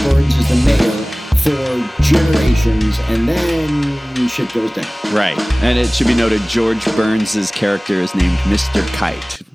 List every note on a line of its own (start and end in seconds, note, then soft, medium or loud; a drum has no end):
0.11 0.61 D2 loud
0.11 kick loud
0.11 ride medium
0.45 open hi-hat medium
0.64 0.77 A1 medium
0.64 snare medium
0.79 snare loud
0.79 ride medium
0.98 ride soft
1.12 ride medium
1.32 kick loud
1.46 ride medium
1.66 ride soft
1.99 2.45 D2 medium
2.14 snare loud
2.14 ride medium
2.33 snare loud
2.33 ride medium
2.47 2.77 A1 medium
2.47 ride medium
2.80 5.48 B1 medium
2.80 ride medium
3.15 ride medium
3.36 snare soft
3.49 ride medium
3.68 ride soft
3.83 ride medium
4.16 ride medium
4.50 ride medium
4.83 ride medium
5.04 snare soft
5.16 ride medium
5.38 snare soft
5.50 8.17 B1 medium
5.50 ride medium
5.84 open hi-hat medium
6.05 snare soft
6.18 ride medium
6.37 ride soft
6.52 ride medium
6.85 snare medium
6.85 ride medium
7.04 ride soft
7.20 ride medium
7.53 ride medium
7.86 ride medium
8.20 9.36 C2 medium
8.20 ride medium
8.54 ride medium
8.75 snare soft
8.87 ride medium
9.08 ride soft
9.22 ride medium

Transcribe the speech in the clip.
Burns is the mayor for generations, and then shit goes down. Right. And it should be noted George Burns's character is named Mr. Kite